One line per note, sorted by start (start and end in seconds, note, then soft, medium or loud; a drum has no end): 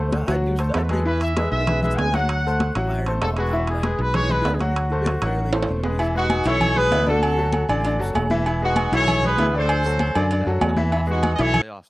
0.00 0.23 D2 medium
0.00 0.23 A3 medium
0.00 0.23 A4 medium
0.00 0.23 C5 medium
0.13 high conga loud
0.13 high timbale medium
0.13 low timbale soft
0.28 0.71 D2 medium
0.28 0.53 F#3 medium
0.28 0.54 F#4 medium
0.28 0.54 F#5 medium
0.28 high timbale medium
0.44 high conga soft
0.59 0.85 A3 medium
0.59 0.85 A4 medium
0.59 0.85 C5 medium
0.59 high conga soft
0.59 high timbale medium
0.74 1.47 E2 medium
0.74 0.79 B4 medium
0.74 high conga soft
0.74 high timbale medium
0.74 low timbale medium
0.79 0.83 A4 medium
0.83 0.91 B4 medium
0.89 1.03 G#3 medium
0.89 1.03 G#4 medium
0.89 1.06 A4 medium
0.89 1.03 B4 medium
0.89 high conga medium
0.89 high timbale medium
1.05 1.31 E3 medium
1.05 1.31 E4 medium
1.05 1.20 B4 medium
1.05 1.31 E5 medium
1.05 high conga soft
1.21 1.50 E5 medium
1.21 high conga soft
1.21 high timbale medium
1.37 1.62 G#3 medium
1.37 1.62 G#4 medium
1.37 1.62 B4 medium
1.37 high conga medium
1.37 high timbale medium
1.37 low timbale medium
1.52 1.95 B1 loud
1.52 1.81 E5 loud
1.52 high conga soft
1.67 1.81 G#3 medium
1.67 1.81 G#4 medium
1.67 1.81 B4 medium
1.67 high conga soft
1.67 low conga medium
1.67 high timbale medium
1.83 2.09 G#3 medium
1.83 2.09 G#4 medium
1.83 2.09 B4 medium
1.83 1.97 E5 medium
1.83 high conga soft
1.83 low conga medium
1.97 2.70 D2 medium
1.97 2.13 G#5 loud
1.97 high conga soft
1.97 high timbale medium
1.97 low timbale medium
2.14 2.40 F#3 medium
2.14 2.40 F#4 medium
2.14 2.76 F#5 medium
2.14 2.40 F#5 medium
2.14 high conga medium
2.14 high timbale medium
2.29 high timbale medium
2.44 2.71 A3 medium
2.44 2.71 A4 medium
2.44 2.71 C5 medium
2.44 high conga soft
2.60 high conga medium
2.60 high timbale medium
2.60 low timbale medium
2.75 3.18 A1 medium
2.75 3.01 F#3 medium
2.75 3.01 F#4 medium
2.75 3.01 F#5 medium
2.75 high conga soft
2.75 high timbale medium
2.91 high conga soft
3.06 3.32 A3 medium
3.06 3.32 A4 medium
3.06 3.32 C5 medium
3.06 high conga soft
3.06 high timbale medium
3.22 3.93 E1 medium
3.22 3.29 A4 medium
3.22 high conga soft
3.22 high timbale medium
3.22 low timbale medium
3.36 3.50 G#3 medium
3.36 3.67 F#4 medium
3.36 3.50 G#4 medium
3.36 3.50 B4 medium
3.36 high timbale medium
3.52 3.78 E3 medium
3.52 3.78 E4 medium
3.52 3.78 E5 medium
3.52 high conga soft
3.67 3.98 G#4 medium
3.67 high conga soft
3.67 high timbale medium
3.83 4.09 G#3 medium
3.83 4.09 G#4 medium
3.83 4.09 B4 medium
3.83 high conga loud
3.83 high timbale medium
3.83 low timbale soft
3.98 4.42 B1 loud
3.98 4.15 B4 loud
3.98 high conga soft
4.14 4.27 G#3 medium
4.14 4.27 G#4 medium
4.14 4.27 B4 medium
4.14 4.30 C#5 loud
4.14 high conga soft
4.14 low conga medium
4.14 high timbale medium
4.29 4.55 G#3 medium
4.29 4.55 G#4 medium
4.29 4.55 B4 medium
4.29 4.54 B4 loud
4.29 high conga soft
4.29 low conga medium
4.44 5.16 D2 medium
4.44 high conga soft
4.44 high timbale medium
4.44 low timbale medium
4.55 4.61 G#4 medium
4.59 4.86 F#3 medium
4.59 4.86 F#4 medium
4.59 5.69 F#4 medium
4.59 4.86 F#5 medium
4.59 high conga medium
4.59 high timbale medium
4.76 high timbale medium
4.90 5.17 A3 medium
4.90 5.17 A4 medium
4.90 5.17 C5 medium
4.90 high conga soft
5.06 high conga medium
5.06 high timbale medium
5.06 low timbale medium
5.21 5.65 A1 medium
5.21 5.48 F#3 medium
5.21 5.48 F#4 medium
5.21 5.48 F#5 medium
5.21 high conga soft
5.21 high timbale medium
5.37 high conga soft
5.52 5.79 A3 medium
5.52 5.79 A4 medium
5.52 5.79 C5 medium
5.52 high conga soft
5.52 high timbale loud
5.63 high timbale loud
5.68 6.40 E1 medium
5.68 high conga soft
5.84 5.96 G#3 medium
5.84 5.96 G#4 medium
5.84 5.97 B4 medium
5.84 low timbale medium
5.98 6.12 E3 medium
5.98 6.12 E4 medium
5.98 6.12 E5 medium
5.98 high conga soft
5.98 low agogo loud
6.14 6.40 G#3 medium
6.14 6.45 D#4 medium
6.14 6.44 F#4 medium
6.14 6.40 G#4 medium
6.14 6.41 B4 medium
6.14 high conga soft
6.30 high conga medium
6.30 low timbale medium
6.30 low agogo medium
6.45 6.88 B1 loud
6.45 6.71 E3 medium
6.45 6.71 E4 loud
6.45 6.78 A4 medium
6.45 6.77 C#5 loud
6.45 6.72 E5 loud
6.45 high conga soft
6.45 low agogo medium
6.61 high conga soft
6.61 low conga medium
6.61 low agogo loud
6.76 6.89 G#3 medium
6.76 6.89 G#4 medium
6.76 7.08 G#4 medium
6.76 6.89 B4 medium
6.76 7.07 B4 loud
6.76 high conga soft
6.76 low conga medium
6.91 7.63 D2 medium
6.91 7.04 E3 medium
6.91 7.04 E4 medium
6.91 7.05 E5 medium
6.91 high conga medium
6.91 low timbale medium
6.91 low agogo medium
7.06 7.32 D3 medium
7.06 7.32 D4 loud
7.06 7.65 F#4 medium
7.06 7.65 A4 medium
7.06 7.32 D5 medium
7.06 high conga medium
7.22 high conga soft
7.22 low agogo loud
7.37 7.63 F#3 medium
7.37 7.63 F#4 medium
7.37 7.64 A4 medium
7.37 high conga soft
7.53 high conga medium
7.53 low timbale medium
7.53 low agogo medium
7.68 7.97 A1 loud
7.68 7.82 D3 loud
7.68 7.82 D4 medium
7.68 7.82 D5 loud
7.68 high conga soft
7.68 low agogo loud
7.84 7.97 D3 medium
7.84 7.98 D4 medium
7.84 7.98 D5 medium
7.84 high conga soft
7.84 low agogo medium
7.99 8.14 F#1 medium
7.99 8.25 F#3 medium
7.99 8.25 F#4 medium
7.99 8.25 A4 medium
7.99 high conga soft
8.15 8.87 E1 medium
8.15 high conga medium
8.15 low timbale medium
8.15 low agogo loud
8.30 8.43 E3 loud
8.30 8.43 E4 loud
8.30 8.44 E5 loud
8.30 high conga medium
8.46 8.59 E3 medium
8.46 8.59 E4 medium
8.46 8.59 E5 medium
8.46 high conga soft
8.46 low agogo loud
8.61 8.87 G#3 medium
8.61 8.91 D#4 medium
8.61 8.91 F#4 medium
8.61 8.87 G#4 medium
8.61 8.87 B4 medium
8.61 high conga soft
8.76 high conga loud
8.76 low timbale medium
8.76 low agogo loud
8.92 9.35 B1 loud
8.92 9.18 E3 medium
8.92 9.18 E4 loud
8.92 9.22 A4 medium
8.92 9.22 C#5 loud
8.92 9.18 E5 loud
8.92 high conga soft
8.92 low agogo medium
9.08 high conga soft
9.08 low conga medium
9.08 low agogo loud
9.23 9.36 G#3 medium
9.23 9.36 G#4 medium
9.23 9.53 G#4 medium
9.23 9.36 B4 medium
9.23 9.54 B4 loud
9.23 high conga soft
9.23 low conga medium
9.38 10.10 D2 medium
9.38 9.52 E3 medium
9.38 9.52 E4 medium
9.38 9.52 E5 medium
9.38 high conga medium
9.38 low timbale medium
9.38 low agogo medium
9.54 9.79 D3 medium
9.54 9.80 D4 loud
9.54 10.17 A4 medium
9.54 10.18 C5 loud
9.54 9.80 D5 loud
9.69 low agogo loud
9.85 10.10 F#3 medium
9.85 10.11 F#4 medium
9.85 10.11 A4 medium
9.85 high conga soft
9.99 high conga medium
9.99 low timbale medium
9.99 low agogo medium
10.15 10.44 F#2 loud
10.15 10.29 D3 loud
10.15 10.29 D4 medium
10.15 10.29 D5 loud
10.15 high conga soft
10.15 low agogo loud
10.31 10.45 D3 medium
10.31 10.44 D4 medium
10.31 10.45 D5 medium
10.31 high conga soft
10.31 low agogo medium
10.46 10.61 F#2 medium
10.46 10.72 F#3 medium
10.46 10.72 F#4 medium
10.46 10.72 A4 medium
10.46 high conga soft
10.61 11.34 E2 medium
10.61 high conga medium
10.61 low timbale medium
10.61 low agogo loud
10.77 10.90 E3 medium
10.77 10.90 E4 loud
10.77 10.90 E5 loud
10.77 high conga medium
10.92 11.05 E3 medium
10.92 11.05 E4 medium
10.92 11.05 E5 medium
10.92 high conga soft
10.92 low agogo medium
11.07 11.33 G#3 medium
11.07 11.32 D#4 medium
11.07 11.31 F#4 medium
11.07 11.33 G#4 medium
11.07 11.33 B4 medium
11.07 high conga soft
11.23 high conga loud
11.23 low timbale medium
11.23 low agogo loud
11.34 11.40 D#5 medium
11.39 11.62 B1 loud
11.39 11.62 E3 medium
11.39 11.62 E4 loud
11.39 11.62 A4 medium
11.39 11.62 C#5 loud
11.39 11.62 E5 medium
11.39 high conga soft
11.39 low agogo medium
11.54 high conga soft
11.54 low conga medium
11.54 low agogo loud